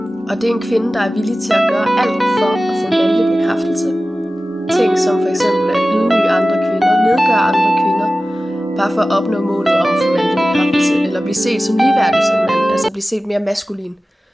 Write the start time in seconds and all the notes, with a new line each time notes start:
Already playing: G3 A3 B3 C#4 F#4
1.51 E5
1.69 C#5
1.86 B4
2.03 C#5
2.20 B4
2.37 A4
2.55 F#4
2.86 F#3 C#4 D4 E4 G#4
2.92 E4
4.69 F#4
5.40 B4
5.74 C#5
6.11 E5
6.82 F#5
7.11 F#3 C4 D4 E4 B4
7.18 A5
7.53 A5
9.66 E5
9.85 D5
10.01 C5
10.18 A4
10.37 E4
10.55 D4
10.73 D4
11.36 G3 A3 C#4 G4 A4
11.79 G5
12.13 E5
12.49 C5
12.84 A4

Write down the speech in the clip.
og det er en kvinde, der er villig til at gøre alt for at få mandlig bekræftelse. Ting som for eksempel at ydmyge andre kvinder, nedgøre andre kvinder, bare for at opnå målet om at få mandlig bekræftelse, eller blive set som ligeværdig som mand, altså blive set mere maskulin